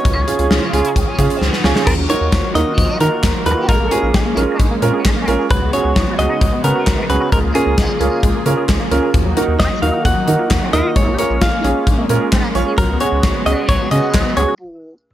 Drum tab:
CC |----------------|x---------------|----------------|----------------|
HH |x-xx--xxx-xx----|--x-x-x-x-x-x-x-|x-x-x-x-x-x-x-x-|x-x-x-x-x-x-x-x-|
CP |----------------|------------x---|------------x---|------------x---|
SD |----o-------oooo|----o-------o---|----o-------o---|----o-------o---|
BD |o-------o-o-----|o---o---o---o---|o---o---o---o---|o---o---o---o---|

CC |----------------|----------------|----------------|----------------|
HH |x-x-x-x-x-x-x-x-|x-x-x-x-x-x-x-x-|x-x-x-x-x-x-x-x-|x-x-x-x-x-x-x-x-|
CP |------------x---|------------x---|------------x---|------------x---|
SD |----o-------o---|----o-------o---|----o-------o---|----o-------o---|
BD |o---o---o---o---|o---o---o---o---|o---o---o---o---|o---o---o---o---|